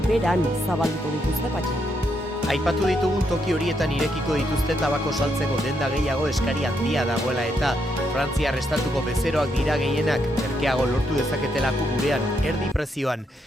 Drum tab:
RD |xxx-x-x-x-x-x-x-|x-x-x-x-x-xxx-x-|xxx-x-x-x-xxx-x-|x-x-x-x-x-xxx-x-|
SD |----o-------o---|----o-------o---|----o-------o---|----o-------o---|
BD |o-----o---o-----|o------o------o-|o-----o---o---o-|o------o------o-|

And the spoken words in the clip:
beran zabalduko dituzte patxi. Aipatu ditugun toki horietan irekiko dituzte tabako saltzeko denda gehiago eskari handia dagoela eta Frantzia restatuko bezeroak dira gehienak merkeago lortu dezaketelako gurean erdi prezioan.